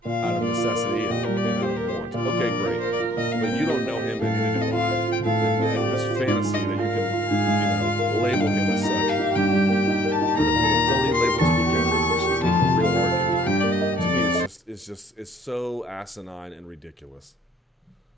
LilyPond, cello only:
\new Staff \with { instrumentName = "Cello" } { \time 4/4 \key bes \major \tempo 4 = 116 f'2 g'4 g'4 | f'8 bes'2~ bes'8 g'8 g'8 | a'4 f'4 a'4 g'4 | f'4 bes'4 aes'4 f'4 |
ees'4 g'2. | bes'8 a'8 g'8 bes'8 a'8 g'8 a'8 g'8 | f'4 a'4 g'4 a'4 | }